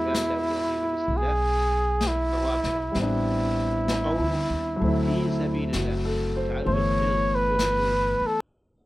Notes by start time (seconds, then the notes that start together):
Already playing: E2 G#3 B3 C#4 E4 F#4 C#5
0.14 brush sweep, snare, hi-hat pedal
1.08 B1, brush sweep
1.17 G#4
2.01 brush sweep, snare, hi-hat pedal
2.07 E4
2.64 B1, snare
2.92 A1 G3 B3, brush sweep, snare
2.99 C4 D4 E4
3.88 brush sweep, snare, hi-hat pedal
4.19 D2
4.50 D#2
4.76 F#3
4.80 D2 A3 C4, brush sweep
4.88 E4
5.73 F#1 F#4, brush sweep, snare, hi-hat pedal
6.05 A4
6.36 C5
6.65 G1 E3 A3 B3 C5, brush sweep
6.73 C#5
7.35 B4
7.59 brush sweep, snare, hi-hat pedal
8.21 muted upright bass stroke
8.26 A4